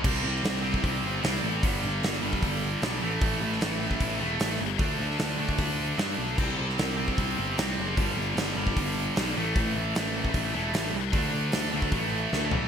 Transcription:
<<
  \new Staff \with { instrumentName = "Distorted electric guitar" } { \clef bass \time 4/4 \key a \minor \tempo 4 = 151 <c g c'>4. <c g c'>4. <c g c'>4 | <g, d g>4. <g, d g>4. <g, d g>8 <a, e a>8~ | <a, e a>4 <a, e a>4. <a, e a>4 r8 | <d a d'>4. <d a d'>4. <d a d'>4 |
<c g c'>4. <c g c'>4. <c g c'>4 | <g, d g>4. <g, d g>4. <g, d g>8 <a, e a>8~ | <a, e a>4 <a, e a>4. <a, e a>4 r8 | <d a d'>4. <d a d'>8 <a, e a>4. <a, e a>8 | }
  \new Staff \with { instrumentName = "Picked electric bass" } { \clef bass \time 4/4 \key a \minor c,8 c,8 c,4 c,8 g,,8 c,8 a,,8 | g,,8 g,,8 g,,8 g,,8 g,,4 b,,8 a,,8 | a,,8 a,,8 a,,4 a,,8 e,,8 a,,8 g,,8 | d,8 d,8 d,8 d,8 d,4 g,8 b,,8 |
c,8 c,8 c,4 c,8 g,,8 c,8 fis,,8 | g,,8 g,,8 g,,8 g,,8 g,,4 b,,8 a,,8 | a,,8 a,,8 a,,4 a,,8 e,,8 a,,8 c,8 | d,8 d,8 d,8 d,8 a,,4 d,8 b,,8 | }
  \new DrumStaff \with { instrumentName = "Drums" } \drummode { \time 4/4 <cymc bd>8. sn16 <hho sn>8. bd16 <hho bd>4 <hho sn>4 | <hho bd>4 <hho sn>8. bd16 <hho bd>4 <hho sn>4 | <hho bd>8. sn16 <hho sn>8. bd16 <hho bd>4 <hho sn>4 | <hho bd>8. sn16 <hho sn>8. bd16 <hho bd>4 <hho sn>4 |
<cymc bd>8. sn16 <hho sn>8. bd16 <hho bd>4 <hho sn>4 | <hho bd>4 <hho sn>8. bd16 <hho bd>4 <hho sn>4 | <hho bd>4 <hho sn>8. bd16 <hho bd>4 <hho sn>4 | <hho bd>4 <hho sn>8. bd16 <hho bd>4 sn8 tomfh8 | }
>>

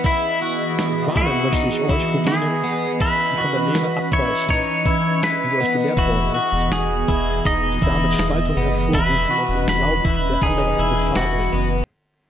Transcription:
<<
  \new Staff \with { instrumentName = "Pedal steel guitar" } { \time 4/4 \key e \major \tempo 4 = 81 e'4. fis'4. gis'4 | b'4. cis''8 cis''4 b'8. r16 | fis'4 gis'4 dis''2 | b'4 b'4 gis'4 fis'8. r16 | }
  \new Staff \with { instrumentName = "Analog synth pad" } { \time 4/4 \key e \major << { <e dis''>1~ | <e dis''>1~ | <e dis''>1~ | <e dis''>1 | } \\ { <b gis'>1 | <cis' b'>1 | <b gis'>1 | <cis' b'>1 | } >> }
  \new Staff \with { instrumentName = "Clean electric guitar" } { \time 4/4 \key e \major e'8 fis'4 e'8 dis'8 e'4 b8 | e'8 fis'4 e'8 dis'8 e'4 b8 | e'8 fis'4 e'8 dis'8 e'4 b8 | e'8 fis'4 e'8 dis'8 e'4 b8 | }
  \new Staff \with { instrumentName = "Analog synth bass" } { \clef bass \time 4/4 \key e \major r1 | r1 | e,,8 r16 e,,16 e,,8 e,,8 e,,8 e,,8 e,,8 fis,,8 | e,,8 r16 e,,16 e,,8 e,,8 e,,8 e,,8 e,,8 fis,,8 | }
  \new DrumStaff \with { instrumentName = "Drums" } \drummode { \time 4/4 <hh bd>4 <hh sn>8 bd8 <hh bd>8 bd8 <hh sn>4 | <hh bd>4 <hh sn>8 bd8 <hh bd>8 bd8 <hh sn>4 | <hh bd>4 <hh sn>8 bd8 <hh bd>8 bd8 <hh sn>4 | <hh bd>4 <hh sn>8 bd8 <hh bd>4 <hh sn>4 | }
>>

